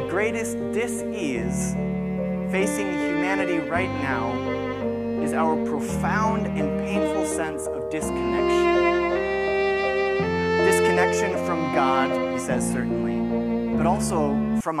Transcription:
Already playing: grand piano G1 G4 A#4 D5, cello C4
0.21 cello A#3, grand piano A#4 D5
0.60 grand piano G4 D5
0.98 grand piano A#4 D5
1.35 grand piano D2, cello F#3
1.76 grand piano A4 D5
2.17 grand piano C5 D5
2.59 cello D4, grand piano C5 D5
3.00 grand piano A4 D5
3.38 grand piano C5 D5
3.73 grand piano G1, cello C4
4.10 grand piano G4 D5
4.45 grand piano A#4 D5
4.81 cello A#3, grand piano A#4 D5
5.17 grand piano G4 D5
5.52 grand piano A#4 D5
5.88 grand piano D#2, cello G3
6.24 grand piano G4 D#5
6.59 grand piano A#4 D#5
6.94 cello D#4, grand piano A#4 D#5
7.31 grand piano G4 D#5
7.66 grand piano A#4 D#5
8.01 grand piano C2, cello F4
8.38 grand piano G4 D#5
8.75 grand piano C5 D#5
9.11 grand piano C5 D#5
9.15 cello G4
9.47 grand piano G4 D#5
9.83 grand piano C5 D#5
10.20 grand piano F2, cello A4
10.59 grand piano F4 D#5
10.96 grand piano C5 D#5
11.34 cello C4, grand piano C5 D#5
11.73 grand piano F4 D#5
12.10 grand piano C5 D#5
12.49 grand piano A#1, cello A#3
12.90 grand piano F4 D5
13.29 grand piano A#4 D5
13.73 grand piano D2, cello A3
14.15 grand piano F#4 D5

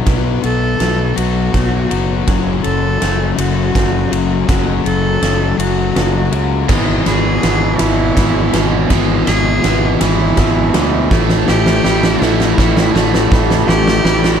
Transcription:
Already playing: clean electric guitar F#3 A3
0.06 fingered electric bass B1, clean electric guitar B2, overdriven electric guitar B2 F#3 B3, kick, snare, ride
0.42 fingered electric bass B1, overdriven electric guitar B2 F#3 B3, cello A4, ride
0.78 fingered electric bass B1, overdriven electric guitar B2 F#3 B3, clean electric guitar A3, snare, ride
1.15 fingered electric bass B1, overdriven electric guitar B2 F#3 B3, clean electric guitar F#3, cello F#4, ride
1.52 fingered electric bass B1, overdriven electric guitar B2 F#3 B3, clean electric guitar A3, kick, snare, ride
1.89 fingered electric bass F#1, overdriven electric guitar B2 F#3 B3, clean electric guitar F#3, ride
2.26 fingered electric bass F#1, overdriven electric guitar F#2 C#3 F#3, clean electric guitar F#3, kick, snare, ride
2.63 fingered electric bass F#1, overdriven electric guitar F#2 C#3 F#3, cello A4, ride
3.00 fingered electric bass F#1, overdriven electric guitar F#2 C#3 F#3, clean electric guitar A3, snare, ride
3.37 fingered electric bass F#1, overdriven electric guitar F#2 C#3 F#3, clean electric guitar F#3, cello F#4, ride
3.74 fingered electric bass F#1, overdriven electric guitar F#2 C#3 F#3, clean electric guitar A3, kick, snare, ride
4.10 fingered electric bass F#1, overdriven electric guitar F#2 C#3 F#3, clean electric guitar F#3, ride
4.48 fingered electric bass F#1, overdriven electric guitar F#2 C#3 F#3, clean electric guitar F#3, kick, snare, ride
4.84 fingered electric bass F#1, overdriven electric guitar F#2 C#3 F#3, cello A4, ride
5.21 fingered electric bass F#1, overdriven electric guitar F#2 C#3 F#3, clean electric guitar A3, snare, ride
5.58 fingered electric bass F#1, overdriven electric guitar F#2 C#3 F#3, clean electric guitar F#3, cello F#4, ride
5.95 fingered electric bass F#1, overdriven electric guitar F#2 C#3 F#3, clean electric guitar A3, snare, ride
6.32 fingered electric bass C#2, overdriven electric guitar F#2 C#3 F#3, clean electric guitar F#3, ride
6.68 fingered electric bass G#1, overdriven electric guitar E2 B2 E3, clean electric guitar G#3, kick, snare, crash
7.05 fingered electric bass G#1, overdriven electric guitar E2 B2 E3, cello G#4, snare, ride
7.43 fingered electric bass G#1, overdriven electric guitar E2 B2 E3, clean electric guitar B3, snare, ride
7.79 fingered electric bass G#1, overdriven electric guitar E2 B2 E3, clean electric guitar G#3, cello E4, snare, ride
8.16 fingered electric bass G#1, overdriven electric guitar E2 B2 E3, clean electric guitar B3, kick, snare, ride
8.52 fingered electric bass G#1, overdriven electric guitar E2 B2 E3, clean electric guitar G#3, snare, ride
8.89 fingered electric bass G#1, overdriven electric guitar E2 B2 E3, clean electric guitar G#3, kick, snare, ride
9.27 fingered electric bass G#1, overdriven electric guitar E2 B2 E3, cello G#4, snare, ride
9.63 fingered electric bass G#1, overdriven electric guitar E2 B2 E3, clean electric guitar B3, snare, ride
10.00 fingered electric bass G#1, overdriven electric guitar E2 B2 E3, clean electric guitar G#3, cello E4, snare, ride
10.36 fingered electric bass G#1, overdriven electric guitar E2 B2 E3, clean electric guitar B3, kick, snare, ride
10.74 fingered electric bass D2, overdriven electric guitar E2 B2 E3, clean electric guitar G#3, snare, ride
11.10 fingered electric bass A1, clean electric guitar A2, overdriven electric guitar A2 E3 A3, kick, snare
11.29 snare
11.48 fingered electric bass A1, overdriven electric guitar A2 E3 A3, cello G4, snare
11.66 snare
11.84 fingered electric bass A1, overdriven electric guitar A2 E3 A3, clean electric guitar G3, snare
12.03 snare
12.21 fingered electric bass A1, overdriven electric guitar A2 E3 A3, clean electric guitar D3, cello E4, snare
12.40 snare
12.57 fingered electric bass A1, overdriven electric guitar A2 E3 A3, clean electric guitar G3, kick, snare
12.77 snare
12.93 fingered electric bass A1, overdriven electric guitar A2 E3 A3, clean electric guitar D3, snare
13.14 snare
13.30 fingered electric bass A1, overdriven electric guitar A2 E3 A3, clean electric guitar A2, kick, snare
13.50 snare
13.67 fingered electric bass A1, overdriven electric guitar A2 E3 A3, cello G4, snare
13.88 snare
14.03 fingered electric bass A1, overdriven electric guitar A2 E3 A3, clean electric guitar G3, snare
14.24 snare

